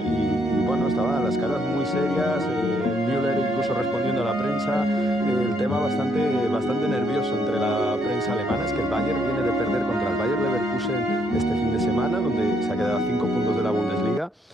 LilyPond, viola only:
\new Staff \with { instrumentName = "Viola" } { \time 6/8 \key ees \minor \tempo 4. = 42 ges'4. bes'4. | des''4. ees''8 des''8 f'8 | aes'2. | f'2. |
ges'4. aes'4. | }